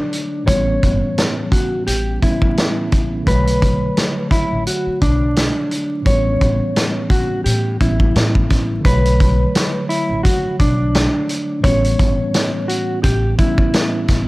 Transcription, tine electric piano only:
0.00 0.41 D3 medium
0.00 0.43 F#3 medium
0.00 0.44 A3 medium
0.00 0.45 C#5 medium
0.44 2.16 A2 medium
0.44 2.17 E3 medium
0.44 2.18 G3 medium
0.49 2.19 B3 medium
0.49 2.20 C#4 medium
2.21 3.26 A2 soft
2.21 3.27 E3 soft
2.21 3.27 G3 soft
2.21 3.28 B3 soft
2.21 3.28 C#4 medium
3.22 6.00 D3 medium
3.22 6.01 F#3 medium
3.27 6.02 A3 medium
3.27 6.03 C#5 medium
6.02 7.74 A2 medium
6.02 7.75 E3 medium
6.02 7.76 G3 medium
6.07 7.77 B3 medium
6.07 7.78 C#4 medium
7.79 8.84 A2 soft
7.79 8.85 E3 soft
7.79 8.85 G3 soft
7.79 8.85 B3 soft
7.79 8.86 C#4 medium
8.81 11.58 D3 medium
8.81 11.59 F#3 medium
8.85 11.60 A3 medium
8.85 11.61 C#5 medium
11.60 13.33 A2 medium
11.60 13.34 E3 medium
11.60 13.35 G3 medium
11.65 13.35 B3 medium
11.65 13.36 C#4 medium
13.37 14.27 A2 soft
13.37 14.27 E3 soft
13.37 14.27 G3 soft
13.37 14.27 B3 soft
13.37 14.27 C#4 medium

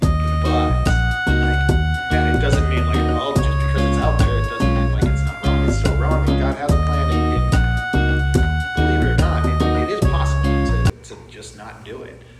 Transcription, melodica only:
0.03 0.89 D#5 loud
0.88 1.69 F#5 loud
1.70 2.56 F#5 loud
2.53 3.39 D#5 loud
3.38 4.19 C#5 loud
4.21 4.94 C#5 loud
4.98 5.03 F#5 medium
5.06 6.25 F5 medium
6.71 7.56 D#5 loud
7.53 8.35 F#5 loud
8.37 9.15 F#5 loud
9.22 9.99 D#5 loud
10.05 10.89 C#5 medium

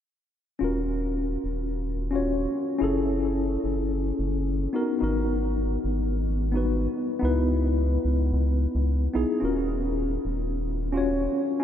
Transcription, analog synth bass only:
0.61 1.37 D#1 medium
1.44 2.47 D#1 medium
2.81 3.57 F#1 medium
3.64 4.12 F#1 medium
4.19 4.67 F#1 medium
5.02 5.78 G#1 loud
5.84 6.88 G#1 medium
7.22 7.98 C#2 medium
8.05 8.32 C#2 medium
8.33 8.67 C#2 medium
8.75 9.08 C#2 medium
9.15 9.25 B1 medium
9.42 10.18 D#1 medium
10.25 11.28 D#1 medium

